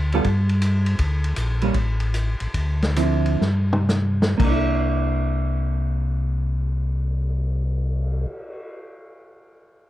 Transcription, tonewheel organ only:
0.00 0.22 D2 medium
0.25 0.96 G2 medium
0.99 1.34 D2 medium
1.37 1.72 A#1 medium
1.74 2.36 A1 medium
2.41 2.48 A1 soft
2.54 3.37 D2 medium
3.41 4.35 G2 medium
4.40 8.26 C2 medium

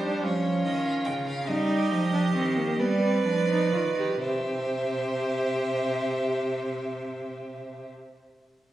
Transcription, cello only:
0.00 0.26 G3 medium
0.24 0.65 F3 medium
0.65 1.08 D#3 medium
1.06 1.50 C#3 medium
1.49 1.92 G3 medium
1.91 2.34 F3 medium
2.35 2.79 D#3 medium
2.80 3.25 G3 medium
3.25 3.74 F3 medium
3.72 4.20 D#3 medium
4.21 7.90 C3 medium

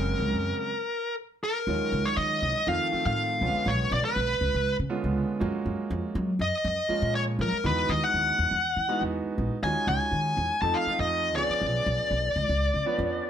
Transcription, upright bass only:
0.00 0.13 F#1 medium
0.20 0.29 C#2 medium
0.32 0.51 F#2 medium
1.67 1.77 D#2 medium
1.92 2.03 C#2 medium
2.17 2.36 D#3 medium
2.42 2.52 C2 medium
2.67 2.77 F2 medium
2.93 muted upright bass stroke soft
3.06 3.43 A2 medium
3.41 3.52 C#2 medium
3.54 muted upright bass stroke soft
3.66 3.86 B1 medium
3.91 4.02 B1 loud
4.16 4.35 B1 medium
4.41 4.51 C#2 medium
4.54 4.74 C#2 medium
4.79 4.88 C#3 medium
5.04 5.23 C#2 medium
5.41 5.51 F#2 loud
5.66 5.76 F#2 medium
5.91 6.01 F2 medium
6.15 6.34 F#3 loud
6.39 6.50 F#2 medium
6.64 6.75 F#2 medium
6.89 muted upright bass stroke soft
7.02 7.40 A#2 loud
7.39 7.49 F#3 medium
7.53 muted upright bass stroke soft
7.64 7.83 E2 medium
7.89 7.99 D#2 loud
8.14 8.33 D#2 medium
8.39 8.49 E2 medium
8.51 8.71 E2 medium
8.76 8.86 E3 medium
9.01 9.21 E2 medium
9.38 9.48 A#1 medium
9.63 9.73 D#2 medium
9.87 9.98 C#2 medium
10.12 10.31 D#3 medium
10.37 10.47 E2 medium
10.62 10.72 F2 medium
10.87 muted upright bass stroke soft
10.99 11.36 F2 medium
11.36 11.46 C#2 medium
11.50 muted upright bass stroke soft
11.62 11.81 B1 medium
11.86 11.96 B1 loud
12.11 12.30 B1 medium
12.36 12.46 C#2 medium
12.49 12.68 C#2 medium
12.74 12.83 C#3 medium
12.99 13.18 F2 medium

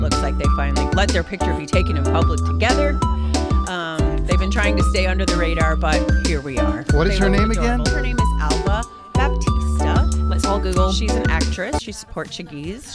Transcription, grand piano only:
0.11 0.25 D4 medium
0.11 0.25 F#4 medium
0.11 0.25 A4 medium
0.76 0.89 D4 medium
0.76 0.89 F#4 medium
0.76 0.90 A4 medium
1.40 1.54 D4 medium
1.40 1.54 F#4 medium
1.40 1.54 A4 loud
2.05 2.18 D4 medium
2.05 2.18 E4 medium
2.05 2.19 G4 medium
2.69 2.83 D4 medium
2.69 2.83 E4 medium
2.69 2.83 G4 medium
3.34 3.47 D4 medium
3.34 3.47 E4 medium
3.34 3.48 F#4 medium
3.98 4.12 D4 medium
3.98 4.12 E4 medium
3.98 4.12 G4 loud
4.63 4.76 D4 medium
4.63 4.77 D#4 medium
4.63 4.77 C5 medium
5.28 5.41 D4 medium
5.28 5.41 D#4 medium
5.28 5.41 C5 medium
5.92 6.05 D4 medium
5.92 6.06 D#4 medium
5.92 6.06 C5 medium
6.57 6.70 D4 medium
6.57 6.70 D#4 medium
6.57 6.70 D5 loud
7.21 7.34 F#4 medium
7.21 7.34 G4 medium
7.21 7.35 B4 medium
7.85 7.99 F#4 medium
7.85 7.99 G4 medium
7.85 7.99 B4 medium
8.50 8.63 F#4 medium
8.50 8.63 G4 medium
8.50 8.64 A4 medium
9.14 9.28 F#4 medium
9.14 9.28 G4 medium
9.14 9.28 B4 medium
9.79 9.92 D4 medium
9.79 9.93 F#4 medium
9.79 9.93 A4 medium
10.44 10.57 D4 medium
10.44 10.57 F#4 medium
10.44 10.57 A4 medium
11.08 11.21 D4 medium
11.08 11.22 F#4 medium
11.08 11.22 B4 medium
11.73 11.79 D4 loud
11.73 11.79 F#4 medium
11.73 11.79 A4 loud

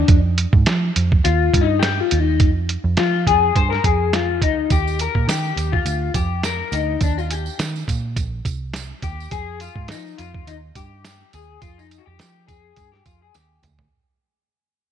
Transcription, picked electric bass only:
0.09 0.45 F2 medium
0.53 0.63 G#2 loud
0.67 0.90 F3 medium
0.96 1.19 F2 medium
1.25 1.48 D#2 medium
1.54 2.00 G2 medium
2.12 2.40 D#2 medium
2.40 2.76 F2 loud
2.84 2.95 F2 medium
2.98 3.28 F3 loud
3.27 3.50 F2 medium
3.55 3.78 G2 medium
3.84 4.42 F2 medium
4.42 4.65 D2 medium
4.71 5.06 D#2 medium
5.15 5.26 A#2 medium
5.28 5.51 D#3 loud
5.56 5.80 D#2 medium
5.86 6.09 D2 medium
6.15 6.61 F2 medium
6.72 6.95 D2 medium
7.02 7.48 D#2 medium
7.59 7.82 D#3 medium
7.88 8.18 A#2 loud
8.17 8.40 A#1 medium
8.45 8.91 C2 medium
9.03 9.26 D#2 loud
9.32 9.68 F2 medium
9.76 9.92 G#2 medium
9.90 10.13 F3 medium
10.19 10.42 F2 medium
10.47 10.70 D#2 medium
10.76 11.22 G2 medium
11.34 11.57 D#2 medium
11.62 11.98 F2 medium
12.07 12.18 F2 loud
12.20 12.50 F3 loud
12.49 12.72 F2 medium
12.77 13.00 G2 medium
13.06 13.29 F2 medium
13.35 13.58 D#2 medium
13.63 13.86 D2 loud

